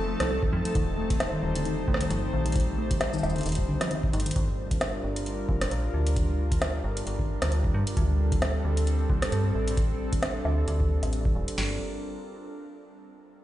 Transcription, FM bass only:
0.00 0.16 F1 medium
0.20 0.49 C2 medium
0.53 0.63 F2 loud
0.75 1.40 D#1 loud
1.43 1.85 D#1 medium
1.88 2.06 C2 medium
2.11 2.29 G1 loud
2.33 3.20 A#1 medium
3.23 3.42 D#1 medium
3.46 3.70 D#1 medium
3.68 3.78 C2 medium
4.13 4.32 G1 loud
4.36 5.00 G1 loud
5.04 5.45 G1 medium
5.49 5.67 F1 medium
5.71 5.90 A#1 medium
5.94 6.81 D2 medium
6.84 7.03 G1 medium
7.07 7.38 G1 medium
7.42 7.71 D2 medium
7.74 7.84 G2 loud
7.97 8.61 D2 loud
8.65 9.06 D2 medium
9.10 9.28 C2 medium
9.32 9.51 G2 loud
9.55 10.42 A1 medium
10.45 10.64 D2 medium
10.68 10.99 D2 medium
11.03 11.32 A1 medium
11.35 11.45 D1 loud
11.58 11.79 G1 medium

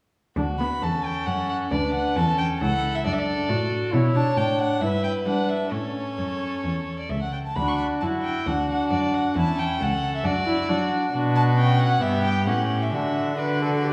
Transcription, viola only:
0.37 0.45 D4 soft
0.60 0.68 B3 soft
0.82 1.70 C#4 soft
1.72 2.18 D4 soft
2.17 2.63 C#4 soft
2.62 3.06 E4 soft
3.06 3.50 D4 medium
3.49 3.94 F#4 medium
3.93 4.17 E4 medium
4.16 4.36 D4 medium
4.37 4.84 D4 soft
4.82 5.27 E4 medium
5.28 5.73 D4 soft
5.72 7.36 C#4 soft
7.56 8.04 D4 soft
8.02 8.48 E4 soft
8.47 9.37 D4 soft
9.36 10.24 C#4 soft
10.24 10.32 D4 medium
10.46 10.71 E4 medium
10.69 11.12 D4 soft
11.13 11.54 D4 medium
11.57 12.02 C#4 medium
12.00 12.48 B3 medium
12.47 12.91 C#4 soft
12.92 13.37 D4 soft
13.37 13.63 B4 soft
13.62 13.83 A4 soft
13.84 13.93 G4 medium

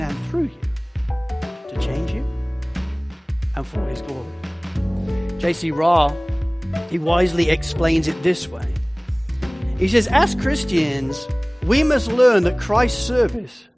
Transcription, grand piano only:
0.00 0.58 A3 medium
0.00 0.58 D4 medium
0.00 0.58 F#4 medium
0.00 0.59 G4 medium
0.00 0.59 B4 medium
1.10 1.29 B4 soft
1.10 1.29 G5 medium
1.30 1.42 A4 medium
1.30 1.42 F#5 medium
1.42 1.62 G4 medium
1.42 1.61 E5 medium
1.64 1.76 F#4 medium
1.64 1.95 D5 medium
1.75 2.92 A3 medium
1.75 2.92 D4 medium
1.75 2.92 E4 medium
1.75 2.93 F#4 medium
1.75 1.85 B4 medium
1.85 2.97 C#5 medium
3.74 4.63 A3 medium
3.74 4.64 D4 medium
3.74 4.64 E4 medium
3.74 4.65 F#4 medium
3.74 4.65 C#5 medium
4.75 5.22 E3 soft
4.75 5.23 A3 soft
4.75 5.09 C#4 medium
5.08 5.72 C#4 medium
5.08 5.77 A4 medium
5.72 6.07 D4 medium
5.72 6.08 B4 medium
6.06 6.72 E4 medium
6.06 6.76 C#5 medium
6.73 6.81 E5 loud
6.78 6.85 A4 medium
7.06 7.71 D5 medium
7.11 7.67 F#4 medium
7.69 7.75 A4 medium
7.69 7.80 A#4 medium
7.75 9.38 D#3 medium
7.75 9.38 F#3 medium
7.75 8.08 C4 medium
7.75 7.84 D4 medium
8.06 8.72 C4 medium
8.06 8.70 A4 medium
9.42 10.06 F#3 medium
9.42 10.06 A#3 soft
9.42 10.06 C4 medium
10.09 12.38 F#3 soft
10.09 12.39 A3 soft
10.09 12.39 B3 medium
10.44 11.00 C#4 medium
10.44 11.06 A4 medium
11.03 11.09 A#4 medium
11.09 11.73 D4 medium
11.09 11.78 B4 medium
11.76 12.39 E4 medium
11.76 12.39 C#5 loud
12.43 12.52 F#4 medium
12.43 12.51 D5 medium
12.76 13.23 D3 medium
12.76 13.23 E3 soft
12.76 13.23 A3 soft
12.76 13.24 C#4 medium
12.76 13.38 E4 medium
12.76 13.38 C#5 medium

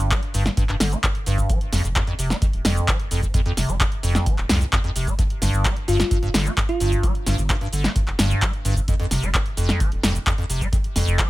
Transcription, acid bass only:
0.00 0.13 G2 loud
0.11 0.21 G3 medium
0.34 0.44 G2 loud
0.46 0.50 G2 medium
0.57 0.64 G2 loud
0.69 0.75 G2 loud
0.80 0.94 D3 medium
0.92 0.98 A#3 medium
1.03 1.07 G2 medium
1.26 1.51 G2 loud
1.50 1.59 F3 medium
1.73 1.82 F2 loud
1.84 1.88 F2 medium
1.96 2.02 F2 loud
2.07 2.14 F2 loud
2.19 2.32 C3 medium
2.30 2.37 G#3 medium
2.42 2.46 F2 medium
2.65 2.89 F2 loud
2.88 2.98 F3 medium
3.11 3.21 F2 loud
3.34 3.41 F2 loud
3.46 3.52 F2 loud
3.57 3.70 C3 medium
3.69 3.75 G#3 medium
3.80 3.84 F2 medium
4.03 4.28 F2 loud
4.26 4.36 F3 medium
4.49 4.59 F2 loud
4.61 4.65 F2 medium
4.73 4.79 F2 loud
4.84 4.90 F2 loud
4.96 5.09 C3 medium
5.07 5.14 G#3 medium
5.19 5.23 G2 medium
5.42 5.66 G2 loud
5.65 5.74 G3 medium
5.88 5.98 G2 loud
6.00 6.03 G2 medium
6.11 6.17 G2 loud
6.23 6.29 G2 loud
6.34 6.47 D3 medium
6.46 6.52 A#3 medium
6.57 6.61 G2 medium
6.80 7.05 G2 loud
7.03 7.13 G3 medium
7.27 7.36 G2 loud
7.38 7.42 G2 medium
7.50 7.56 G2 loud
7.61 7.68 G2 loud
7.73 7.86 D3 medium
7.84 7.91 A#3 medium
7.96 8.00 G2 medium
8.19 8.43 G2 loud
8.42 8.51 G3 medium
8.65 8.75 G2 loud
8.88 8.94 F2 loud
9.00 9.06 F2 loud
9.11 9.24 C3 medium
9.23 9.29 G#3 medium
9.34 9.38 F2 medium
9.57 9.82 F2 loud
9.80 9.90 F3 medium
10.03 10.13 F2 loud
10.15 10.19 F2 medium
10.26 10.33 F2 loud
10.38 10.44 F2 loud
10.50 10.63 C3 medium
10.61 10.67 G#3 medium
10.73 10.76 F2 medium
10.96 11.20 F2 loud
11.19 11.28 F3 medium

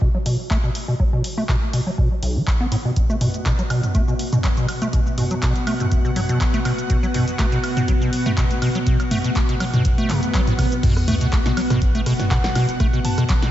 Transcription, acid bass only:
0.01 0.09 B2 medium
0.15 0.18 F#3 medium
0.26 0.37 B2 medium
0.50 0.58 A3 loud
0.64 0.70 B2 medium
0.88 0.95 B2 medium
1.00 1.04 F#3 medium
1.13 1.22 B2 medium
1.37 1.44 A3 loud
1.49 1.56 B2 medium
1.73 1.81 B2 medium
1.87 1.90 F#3 medium
1.98 2.09 B2 medium
2.23 2.37 B1 medium
2.36 2.42 F#3 medium
2.60 2.67 B3 loud
2.72 2.76 A2 loud
2.85 2.91 B2 medium
3.10 3.16 A3 loud
3.21 3.28 B2 medium
3.46 3.53 B2 medium
3.59 3.63 F#3 medium
3.70 3.81 B2 medium
3.95 4.02 A3 loud
4.08 4.14 B2 medium
4.33 4.39 B2 medium
4.44 4.48 F#3 medium
4.57 4.67 B2 medium
4.82 4.88 A3 medium
4.93 5.00 B2 medium
5.18 5.25 B2 medium
5.31 5.35 F#3 medium
5.42 5.53 B2 medium
5.67 5.74 A3 loud
5.80 5.86 B2 medium
6.05 6.11 B2 medium
6.16 6.20 F#3 medium
6.29 6.39 B2 medium
6.54 6.60 A3 loud
6.65 6.73 B2 medium
6.90 6.97 B2 medium
7.03 7.07 F#3 medium
7.14 7.25 B2 medium
7.39 7.46 A3 loud
7.52 7.59 B2 medium
7.77 7.83 B2 medium
7.88 7.93 F#3 medium
8.01 8.11 B2 medium
8.26 8.32 A3 loud
8.37 8.45 B2 medium
8.62 8.69 B2 medium
8.75 8.79 F#3 medium
8.87 8.98 B2 medium
9.11 9.18 A3 loud
9.24 9.31 B2 medium
9.49 9.55 B2 medium
9.60 9.65 F#3 medium
9.74 9.83 B2 medium
9.98 10.11 A3 loud
10.10 10.20 C3 medium
10.34 10.41 F#3 loud
10.47 10.54 A2 loud
10.59 10.66 C3 medium
10.83 10.94 B2 medium
11.08 11.15 A3 loud
11.21 11.27 B2 medium
11.46 11.52 B2 medium
11.57 11.61 F#3 medium
11.70 11.80 B2 medium
11.95 12.01 A3 loud
12.06 12.14 B2 medium
12.31 12.38 B2 medium
12.44 12.48 F#3 medium
12.56 12.66 B2 medium
12.80 12.87 A3 loud
12.93 13.00 B2 medium
13.18 13.24 B2 medium
13.29 13.34 F#3 medium
13.42 13.51 B2 medium

